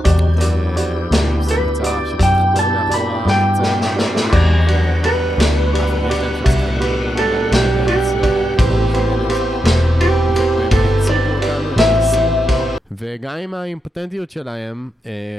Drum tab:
CC |------------------------|x-----------------------|------------------------|
RD |------------------------|--x-x-x-x-x-x-x-x-x-x-x-|x-x-x-x-x-x-x-x-x-x-x-x-|
HH |x-x-x-x-x-x-x-x-x-------|------------------------|------------------------|
SD |------o-----------o-oooo|------o-----------o-----|------o-----------o---o-|
BD |o-----------o-----------|o-----------o---------o-|o-----------o---------o-|